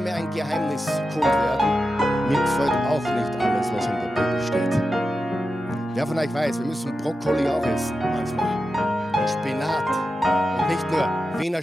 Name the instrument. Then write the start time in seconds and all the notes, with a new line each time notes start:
grand piano
Already playing: G#2 D#4 A#4 D#5
0.17 D#3
0.52 C4 G#5
0.87 D#3 D#5
1.22 C#2 A#4 C#5 F5 A#5
1.59 G#2 G#4 G#5
1.99 C#3 B4 B5
2.34 F3 A#4 A#5
2.68 B2 G#4 D#5 G#5
3.05 G#3 F4 F5
3.40 F#4 F#5
3.44 A#3
3.78 B3 F4 F5
4.16 A#2 D#4 F#4 A#4 D#5
4.52 F#3 C#4 C#5
4.72 D#4 D#5
4.92 A#3 F4 A#4 F5
5.32 F#3
5.69 A#2
6.08 F3
6.46 A#3
6.86 D4
7.26 D#2 C#4 F#4 A#4 C#5
7.45 F4 F5
7.63 A#2 D#4 D#5
8.01 D#3 F#4 F#5
8.39 F#3 G#4 G#5
8.74 G#2 A#4 D#5 A#5
9.14 D#3 G#4 C5 G#5
9.52 G#3
9.69 A#4 A#5
9.87 C4 C5 C6
10.22 F#2 A#4 D#5 F#5 A#5
10.59 D#3 G#4 G#5
10.94 A#4 A#5
10.98 F#3 F#5
11.34 A#3